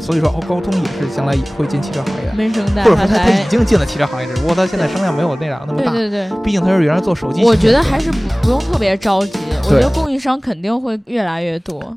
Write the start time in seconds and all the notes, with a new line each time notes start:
Already playing: G3 F4 A#4 D5, riser
0.12 closed hi-hat
0.25 kick, closed hi-hat
0.42 A#1, snare
0.72 F1, closed hi-hat
0.85 snare, closed hi-hat
1.03 G2, snare
1.16 A#3 D4 F4 A4
1.33 kick, closed hi-hat
1.46 closed hi-hat
1.63 F1
1.93 closed hi-hat
2.07 A#3 D4 F4 A4, snare, closed hi-hat
2.24 kick
2.54 G1, closed hi-hat
2.67 C5, kick, closed hi-hat
2.85 snare
3.15 closed hi-hat
3.28 snare, closed hi-hat
3.45 G1
3.58 A#3 D4 F4 A4, kick
3.75 kick, closed hi-hat
3.89 closed hi-hat
4.36 kick, closed hi-hat
4.49 snare, closed hi-hat
4.66 snare
4.79 A#3 D4 F4 A4
4.96 closed hi-hat
5.10 A#3 D4 F4 A4
5.70 A#3 D4 F4 A4
6.31 A#3 D4 F4 A4
6.61 A#3 D4 F4 A4
6.92 A#3 D4 F4 A4
7.22 A#3 D4 F4 A4
7.52 G1 G3 F4 A#4 D5, kick, closed hi-hat, crash, tambourine, impact
7.69 F1
7.82 kick, tambourine
8.00 snare, closed hi-hat, tambourine
8.13 snare, closed hi-hat, tambourine
8.29 A#1, tambourine
8.43 A#3 D4 F4 A4, kick, tambourine
8.60 closed hi-hat, tambourine
8.73 kick, closed hi-hat, tambourine
9.03 tambourine
9.21 closed hi-hat, tambourine
9.33 A#3 D4 F4 A4, snare, closed hi-hat, tambourine
9.51 C2, tambourine
9.63 tambourine
9.82 closed hi-hat, tambourine
9.94 closed hi-hat, tambourine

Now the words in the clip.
所以说哦，高通也是将来也会进汽车行业或者说它它发财。已经进了汽车行业，只不过他现在声量没有那两个那么大，对对对。毕竟他是原来做手机我觉得还是不不用特别着急，我觉得供应商肯定会越来越多。